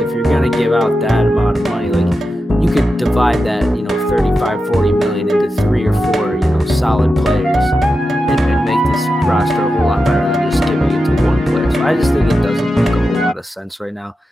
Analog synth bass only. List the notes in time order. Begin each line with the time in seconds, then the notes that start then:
0.25 D#2
1.10 A#1
1.38 A#1
1.84 F2
1.94 F2
2.50 G#1
2.78 A#1
3.06 B1
3.61 B1
4.08 F#1
4.18 F#1
4.74 F#1
5.58 G#1
5.86 G#1
6.32 D#2
6.42 D#2
6.70 C#2
6.88 C#2
6.99 D#2
7.16 C#2
7.26 G#1
7.54 B1
7.72 C2
7.82 C#2
8.10 C#3
8.29 C#3
8.38 C#2
8.84 C#2
9.22 F2
9.79 D#2
9.97 C2
10.07 C#2
10.53 B1
10.63 C#2
10.81 C#2
11.09 C#2
11.19 B1
11.65 B1
12.03 C#2
12.21 A1
12.31 A#1
12.59 A#2
12.77 A#2
12.87 A#1